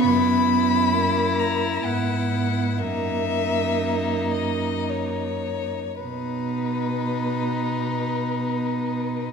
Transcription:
X:1
M:3/4
L:1/8
Q:1/4=56
K:B
V:1 name="Violin"
b3 a f2 | e3 d c2 | B6 |]
V:2 name="Violin"
E6 | D6 | D6 |]
V:3 name="Viola"
B,2 A,2 B,2 | A,6 | B,6 |]
V:4 name="Cello" clef=bass
F,,4 G,,2 | F,,6 | B,,6 |]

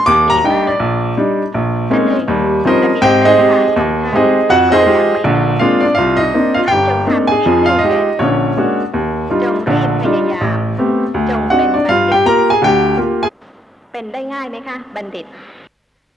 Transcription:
X:1
M:4/4
L:1/8
Q:"Swing" 1/4=162
K:Eb
V:1 name="Grand piano"
d' b g d3 z2 | z6 [Bce]2 | [Gceg] [EAce]3 z2 [EAce]2 | [_G_g] [EAce]3 z2 [Ff] [Dd] |
[K:Cm] [Ff] [Ee]2 [Ff] [Gg]2 z [Aa]- | [Aa] [Ff] [Ee]2 [^C^c]3 z | z8 | z6 ^f [Dd] |
[Ff] [Gg] [Bb] [Aa] [Gg]2 z [Aa] |]
V:2 name="Grand piano"
E,,2 [G,DE] z B,,,2 [G,DE] z | B,,,2 [A,B,C_DE] z [E,,G,]2 [F,G,CDE] z | [A,,C]2 [A,CG] z E,,2 [A,CG] z | F,,2 [A,EFG] z [B,,,D,]2 [A,B,CD] z |
[K:Cm] C,,2 [B,CDE] z G,,,2 [B,CDE] z | [F,,F,]2 [A,FG] z [B,,,D,]2 [A,B,D^F] z | E,,2 [G,DEF] z [B,,,D,]2 [G,DEF] z | =A,,,2 [=A,=B,CG] z D,,2 [CDE^F] z |
G,,2 [B,FG] z [D,,D,]2 [B,FG] z |]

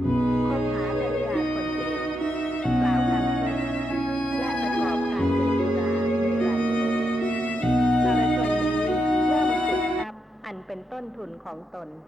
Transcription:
X:1
M:6/8
L:1/16
Q:3/8=48
K:B
V:1 name="Violin"
B2 c4 d4 e2 | f4 e2 g6 | B2 c4 d4 e2 | f4 d2 f6 |]
V:2 name="Cello"
G6 F6 | D6 C2 E2 G2- | G6 F6 | D6 F6 |]
V:3 name="Grand piano"
B,,,2 D2 B2 D2 B2 D2 | B,,,2 E2 c2 E2 c2 E2 | F,,2 F2 c2 F2 c2 F2 | B,,,2 F2 d2 F2 d2 F2 |]
V:4 name="Viola"
D6 D6 | C6 C3 B,3 | A,12 | D6 D3 E3 |]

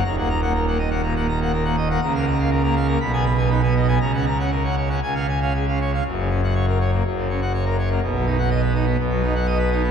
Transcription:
X:1
M:4/4
L:1/16
Q:1/4=121
K:F#
V:1 name="Pipe organ"
[D,,a] [A,f] a [A,f] A [A,f] d [A,f] [A,,a] [A,f] a [A,f] A [A,f] d [A,f] | [C,a] [A,e] a [A,e] A [A,a] e [A,a] [B,,b] [B,g] b [B,g] [DB] [B,g] d [B,g] | [C,a] [Cf] a [Cf] A [Cf] c [Cf] [C,g] [Ce] g [Ce] G [Ce] c [Ce] | F,, C, C f c A c A, F,, C, C f c A c A, |
B,, F, D f d B D B, B,, F, D f d B D B, |]
V:2 name="Pipe organ" clef=bass
D,,,16 | C,,8 B,,,8 | C,,8 C,,8 | F,,,8 F,,,8 |
B,,,8 B,,,8 |]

